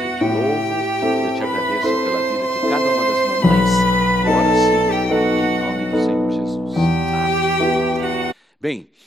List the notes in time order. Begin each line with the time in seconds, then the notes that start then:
Already playing: B3 E4 F#4 B4 F#5
0.21 A2 G4 G5
1.02 C4 E4 A4
1.43 B4 B5
1.82 C4 E4 A4 C5 C6
2.41 C5 C6
2.63 C4 E4 A4
3.43 B1 B4 B5
4.26 B3 D#4 A4 A5
4.90 G4 G5
5.10 B3 D#4 F#4 A4 F#5
5.92 B3 D#4 A4
6.76 E2 G4 G5
7.60 B3 E4 G4
8.02 F#4 F#5